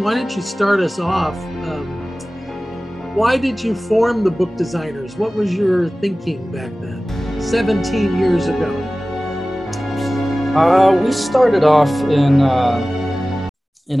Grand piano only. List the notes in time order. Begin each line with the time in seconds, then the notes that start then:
Already playing: G2 C4 D4 C5 D5 C6 D6
0.13 G3 A#4 G5 A#5
0.61 C4
1.07 F2 F4 C5 F5
1.54 F4 A4
2.00 F2
2.48 F4 G#4 A#4 G#5
2.99 F2 A4 F5 A5
3.51 F4 C5
4.02 A#2 A#4 F5 A#5
4.56 A#3
5.08 C4
5.59 A#3
6.10 F3
6.62 A#3
7.09 F#2
7.30 C#3
7.52 A3
7.74 F#4
7.95 C#5
8.17 A4
8.38 F#5
8.59 C#6
8.81 F#5
9.02 A4
9.24 C#5
9.45 F#4
9.66 G#2
9.87 F3
10.09 G#3
10.30 F4
10.52 B4
10.73 G#4
10.93 F5
11.16 B5
11.37 F5
11.60 G#4
11.82 B4
12.05 F4
12.27 F#2
12.50 C#3
12.71 A3
12.92 F#4
13.12 C#5
13.32 A4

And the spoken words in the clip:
Why don't you start us off? Um, why did you form the book designers? What was your thinking back then, 17 years ago? Uh, we started off in uh, in